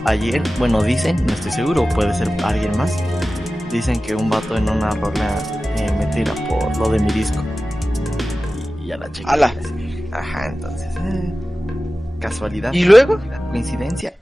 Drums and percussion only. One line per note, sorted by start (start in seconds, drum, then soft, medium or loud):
0.07 kick loud
0.07 closed hi-hat medium
0.21 cross-stick soft
0.21 closed hi-hat soft
0.32 closed hi-hat medium
0.45 snare loud
0.45 closed hi-hat soft
0.56 closed hi-hat medium
0.69 closed hi-hat soft
0.80 closed hi-hat medium
0.94 closed hi-hat soft
1.04 closed hi-hat medium
1.18 kick loud
1.18 closed hi-hat soft
1.28 cross-stick soft
1.28 snare loud
1.28 closed hi-hat medium
1.42 closed hi-hat soft
1.42 shaker medium
1.53 closed hi-hat medium
1.66 closed hi-hat soft
1.77 closed hi-hat medium
1.90 kick loud
1.90 cross-stick medium
1.90 closed hi-hat soft
1.90 shaker medium
2.01 closed hi-hat medium
2.15 closed hi-hat soft
2.25 closed hi-hat medium
2.39 snare loud
2.39 closed hi-hat soft
2.49 kick loud
2.49 closed hi-hat medium
2.63 cross-stick soft
2.63 closed hi-hat soft
2.74 closed hi-hat medium
2.87 closed hi-hat soft
2.87 shaker medium
2.90 shaker medium
2.93 shaker soft
2.95 closed hi-hat medium
2.95 shaker soft
3.05 shaker soft
3.08 closed hi-hat soft
3.08 shaker soft
3.14 closed hi-hat soft
3.17 closed hi-hat soft
3.19 kick loud
3.19 cross-stick medium
3.19 snare loud
3.19 closed hi-hat soft
3.22 closed hi-hat medium
3.29 closed hi-hat soft
3.32 closed hi-hat soft
3.36 closed hi-hat soft
3.36 shaker medium
3.46 closed hi-hat medium
3.60 closed hi-hat soft
3.70 closed hi-hat medium
3.84 kick loud
3.84 closed hi-hat soft
3.95 closed hi-hat medium
4.08 closed hi-hat soft
4.08 shaker medium
4.19 closed hi-hat medium
4.32 snare loud
4.32 closed hi-hat soft
4.43 closed hi-hat medium
4.56 kick loud
4.56 cross-stick medium
4.56 closed hi-hat soft
4.67 closed hi-hat medium
4.81 closed hi-hat soft
4.91 closed hi-hat medium
5.05 closed hi-hat soft
5.15 kick loud
5.15 snare loud
5.15 closed hi-hat medium
5.29 cross-stick medium
5.29 closed hi-hat soft
5.29 shaker soft
5.32 shaker soft
5.36 closed hi-hat medium
5.36 shaker medium
5.40 shaker medium
5.44 shaker medium
5.48 shaker medium
5.53 closed hi-hat soft
5.64 closed hi-hat medium
5.77 closed hi-hat soft
5.77 shaker medium
5.88 kick loud
5.88 cross-stick medium
5.88 closed hi-hat medium
6.02 closed hi-hat soft
6.12 closed hi-hat medium
6.26 snare loud
6.26 closed hi-hat soft
6.36 closed hi-hat medium
6.50 kick loud
6.50 closed hi-hat soft
6.61 cross-stick medium
6.61 closed hi-hat medium
6.74 closed hi-hat soft
6.74 shaker medium
6.85 closed hi-hat medium
6.98 closed hi-hat soft
7.09 snare loud
7.09 closed hi-hat medium
7.23 kick loud
7.23 cross-stick medium
7.23 closed hi-hat soft
7.23 shaker medium
7.33 closed hi-hat medium
7.58 closed hi-hat medium
7.71 closed hi-hat soft
7.82 kick loud
7.82 closed hi-hat loud
7.95 closed hi-hat soft
7.95 shaker medium
8.06 cross-stick medium
8.06 closed hi-hat medium
8.13 closed hi-hat soft
8.19 cross-stick medium
8.19 snare loud
8.30 closed hi-hat medium
8.44 cross-stick medium
8.44 closed hi-hat soft
8.46 closed hi-hat soft
8.49 closed hi-hat soft
8.52 closed hi-hat soft
8.54 closed hi-hat soft
8.58 closed hi-hat soft
8.61 closed hi-hat soft
8.64 closed hi-hat soft
9.03 cross-stick soft
9.65 cross-stick medium
10.37 cross-stick soft
10.96 cross-stick medium
11.69 cross-stick soft
12.31 cross-stick medium
13.03 cross-stick soft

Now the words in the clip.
ayer, bueno, dicen, no estoy seguro, puede ser alguien más, dicen que un vato en una rola eh, me tira por lo de mi disco. Y, y a la. Ala. Ajá, entonces, eh, casualidad, y luego coincidencia,